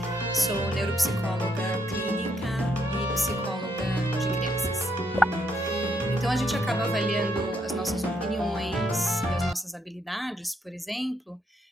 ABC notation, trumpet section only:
X:1
M:4/4
L:1/8
Q:1/4=176
K:Aphr
V:1 name="Trumpet section"
[Fc]4 [FB]4 | [EA] [A^c]2 [Ac]2 z3 | [Bd]4 [Gc]4 | [A^c]4 [^F=B]4 |
[^G^c]4 [G=B] [Bd]2 [Ac]- | [A^c]6 z2 | z8 |]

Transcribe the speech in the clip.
Sou neuropsicóloga clínica e psicóloga de crianças. Então a gente acaba avaliando as nossas opiniões e as nossas habilidades, por exemplo,